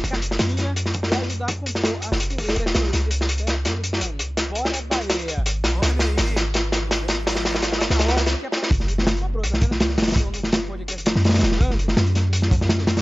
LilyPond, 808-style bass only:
\new Staff \with { instrumentName = "808-style bass" } { \clef bass \time 4/4 \key cis \minor \tempo 4 = 166 fis,,4 fis,2.~ | fis,4.~ fis,16 fis,,4~ fis,,16 e,,8 b,,8 | cis,2 fis,4 gis,,8 cis,8~ | cis,2~ cis,8. gis,,8. b,,8 |
cis,4 gis,,2.~ | gis,,4.~ gis,,16 cis,4~ cis,16 r4 | fis,,2 b,,4 cis,8 fis,,8~ | fis,,2~ fis,,8. fis,8. e,,8 |
fis,,4 fis,2. | }